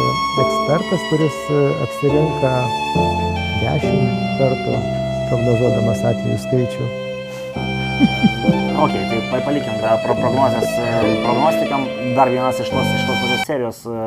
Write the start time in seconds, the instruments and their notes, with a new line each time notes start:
Already playing: grand piano C#2, violin C#6
0.37 grand piano A3 G4 E5
0.79 violin B5
1.20 violin C#5
2.09 grand piano D2 A3 F4 D5, violin A5
2.95 grand piano F2 A3 F4 D5
3.36 violin G5
3.81 grand piano B1 G3 G4 D5, violin F5
4.72 grand piano C2, violin E5
5.66 grand piano G3 G4 C5
6.58 violin C5
7.55 grand piano C2, violin G5
8.44 grand piano G3 E4 C5
8.52 violin A5
8.59 violin G5
8.68 violin F5
8.79 violin G5
8.89 violin F5
9.10 violin D5
9.31 violin E5
10.16 grand piano A1, violin E5
11.02 grand piano A3 E4 C5, violin D5
11.24 violin F5
11.44 violin E5
11.66 violin D5
11.85 violin C5
12.71 grand piano G1, violin G5